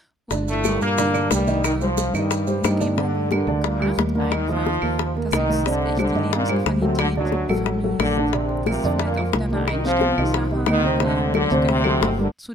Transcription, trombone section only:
0.49 0.80 A2 medium
0.49 0.80 A3 loud
0.83 1.29 A#2 medium
0.83 1.29 A#3 loud
1.33 1.66 G2 medium
1.33 1.65 G3 medium
1.65 1.73 D#3 medium
1.65 1.73 D#4 medium
1.81 2.12 F3 medium
1.81 2.13 F4 medium
2.15 2.82 G2 medium
2.15 2.82 G3 medium
2.65 2.96 D#3 medium
2.65 2.96 D#4 medium
2.98 3.29 D3 medium
2.98 3.30 D4 medium
3.32 3.63 D3 medium
3.32 3.64 D4 medium
3.65 3.99 A#2 medium
3.65 3.99 A#3 medium
4.16 4.31 D3 medium
4.16 4.31 D4 medium
4.33 4.49 D#3 medium
4.33 4.49 D#4 medium
4.49 5.16 F3 loud
4.49 5.16 F4 medium
5.34 5.64 D#3 medium
5.34 5.65 D#4 medium
5.68 5.98 D3 medium
5.68 5.99 D4 medium
5.99 6.31 D3 medium
5.99 6.31 D4 medium
6.34 6.65 A#2 medium
6.34 6.65 A#3 medium
6.84 6.99 C3 medium
6.84 6.99 C4 medium
7.00 7.08 D3 medium
7.00 7.08 D4 medium
7.17 7.54 F#2 medium
7.17 7.54 F#3 loud
8.01 8.32 D3 medium
8.01 8.32 D4 medium
8.35 8.66 C3 medium
8.35 8.66 C4 medium
8.69 8.99 C3 medium
8.69 8.99 C4 medium
9.02 9.33 A#2 medium
9.02 9.33 A#3 medium
9.53 9.68 D3 medium
9.53 9.67 D4 medium
9.70 9.84 D#3 medium
9.70 9.84 D#4 medium
9.87 10.48 F3 medium
9.87 10.48 F4 medium
10.69 11.00 D#3 loud
10.69 11.00 D#4 medium
11.03 11.33 D3 medium
11.03 11.33 D4 medium
11.36 11.67 D3 medium
11.36 11.66 D4 medium
11.70 12.16 C3 loud
11.70 12.16 C4 medium
12.20 12.32 D3 medium
12.20 12.32 D4 medium

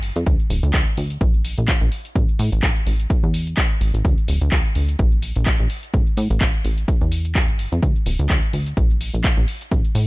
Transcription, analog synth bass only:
0.00 0.12 G1 medium
0.16 0.25 F2 medium
0.27 0.38 D2 medium
0.50 0.61 D1 medium
0.63 0.72 D2 loud
0.74 0.85 D2 medium
0.97 1.18 D2 medium
1.21 1.54 A#1 loud
1.58 1.77 A#1 medium
1.81 1.90 A#1 loud
2.15 2.27 A1 medium
2.39 2.50 A2 loud
2.52 2.61 A1 loud
2.63 2.74 A1 medium
2.86 3.07 A1 medium
3.23 3.55 E2 loud
3.81 3.92 A1 medium
3.94 4.03 A1 medium
4.05 4.16 D2 loud
4.28 4.39 D1 loud
4.41 4.50 D2 loud
4.76 4.96 D2 medium
4.99 5.33 A#1 loud
5.36 5.55 A#1 loud
5.60 5.68 A#1 loud
5.94 6.05 A1 medium
6.17 6.28 A2 loud
6.30 6.39 A1 loud
6.41 6.52 A1 medium
6.65 6.85 A1 medium
7.01 7.50 E2 loud
7.48 7.68 G1 loud
7.72 7.81 F2 medium
7.83 7.94 D2 loud
8.06 8.17 D1 loud
8.19 8.28 D2 loud
8.30 8.41 D2 medium
8.53 8.74 D2 medium
8.77 9.10 A#1 loud
9.14 9.33 A#1 medium
9.37 9.46 A#1 loud
9.72 9.83 A1 loud
9.95 10.06 A2 medium

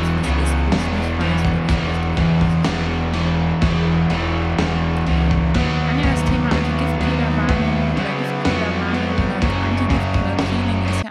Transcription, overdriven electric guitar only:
0.00 0.22 E2 loud
0.00 0.23 B2 loud
0.00 0.24 E3 loud
0.23 0.71 E2 medium
0.23 0.72 B2 medium
0.23 0.73 E3 loud
0.73 1.19 E2 loud
0.73 1.20 B2 loud
0.73 1.20 E3 loud
1.20 1.67 E2 medium
1.20 1.68 B2 medium
1.20 1.68 E3 loud
1.68 2.15 E2 medium
1.68 2.16 B2 medium
1.68 2.17 E3 loud
2.16 2.63 E2 loud
2.16 2.64 B2 loud
2.16 2.64 E3 loud
2.64 3.11 E2 medium
2.64 3.12 B2 medium
2.64 3.13 E3 loud
3.13 3.60 E2 medium
3.13 3.61 B2 loud
3.13 3.62 E3 loud
3.61 4.10 E2 loud
3.61 4.10 B2 loud
3.61 4.11 E3 loud
4.11 4.57 E2 medium
4.11 4.58 B2 medium
4.11 4.58 E3 loud
4.58 5.06 E2 loud
4.58 5.06 B2 loud
4.58 5.07 E3 loud
5.07 5.53 E2 medium
5.07 5.53 B2 medium
5.07 5.53 E3 loud
5.55 6.02 B2 medium
5.55 6.04 F#3 medium
5.55 6.03 B3 loud
6.03 6.50 B2 loud
6.03 6.52 F#3 loud
6.03 6.52 B3 loud
6.52 6.98 B2 medium
6.52 7.00 F#3 medium
6.52 7.00 B3 loud
6.99 7.46 B2 medium
6.99 7.47 F#3 medium
6.99 7.48 B3 loud
7.47 7.94 B2 loud
7.47 7.95 F#3 loud
7.47 7.95 B3 loud
7.95 8.43 B2 medium
7.95 8.43 F#3 medium
7.95 8.44 B3 loud
8.44 8.91 B2 loud
8.44 8.92 F#3 loud
8.44 8.92 B3 loud
8.92 9.38 B2 medium
8.92 9.39 F#3 loud
8.92 9.39 B3 loud
9.40 9.88 F#2 medium
9.40 9.88 C#3 loud
9.40 9.89 F#3 loud
9.89 10.36 F#2 loud
9.89 10.37 C#3 loud
9.89 10.37 F#3 loud
10.37 10.84 F#2 medium
10.37 10.84 C#3 medium
10.37 10.85 F#3 medium
10.85 11.03 F#2 medium
10.85 11.03 C#3 medium
10.85 11.03 F#3 medium

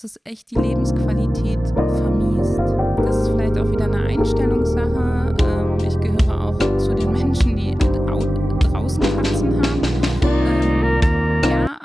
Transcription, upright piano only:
0.55 1.73 C3 soft
0.55 1.39 A#3 soft
0.55 1.40 D4 soft
0.55 1.40 D#4 soft
0.55 1.40 F4 soft
0.55 1.41 C5 medium
1.76 2.60 A#3 medium
1.76 2.61 D#4 soft
1.76 2.61 F4 soft
1.76 2.37 D5 medium
1.76 2.18 D#5 medium
2.38 2.58 G4 soft
2.38 2.57 D5 soft
2.58 2.77 C5 soft
2.58 2.77 F5 soft
2.78 3.17 D5 soft
2.78 3.16 G5 soft
2.97 4.15 G#3 soft
2.97 3.81 A#3 soft
2.97 3.81 D#4 medium
2.97 3.82 G4 medium
2.97 3.82 G#4 soft
2.97 3.06 B4 medium
3.06 3.86 C5 medium
4.17 5.01 A#3 medium
4.17 5.02 D#4 soft
4.17 5.02 G4 soft
4.17 5.02 G#4 soft
4.17 4.26 A4 soft
4.26 5.06 A#4 medium
5.37 6.22 G#3 medium
5.37 6.22 D#4 medium
5.37 6.23 F4 soft
5.37 6.23 G4 soft
5.37 6.23 C5 medium
6.59 7.77 G3 medium
6.59 7.43 B3 medium
6.59 7.43 D4 medium
6.59 7.44 F4 medium
6.59 7.44 G4 medium
6.59 7.44 D5 medium
7.79 8.97 G2 medium
7.79 8.63 D#4 medium
7.79 8.64 G4 soft
7.79 8.65 C5 medium
9.01 10.18 G2 medium
9.01 9.84 G#3 medium
9.01 9.84 D#4 medium
9.01 9.85 F4 medium
9.01 9.85 G4 medium
9.01 9.86 B4 medium
10.22 11.39 C3 soft
10.22 11.05 C4 medium
10.22 11.05 D#4 soft
10.22 11.06 F4 medium
10.22 11.06 A#4 soft
10.22 11.06 D5 medium
11.42 11.67 C4 medium
11.42 11.67 D#4 soft
11.42 11.67 F4 soft
11.42 11.67 A#4 soft
11.42 11.50 D#5 soft
11.51 11.67 F5 medium

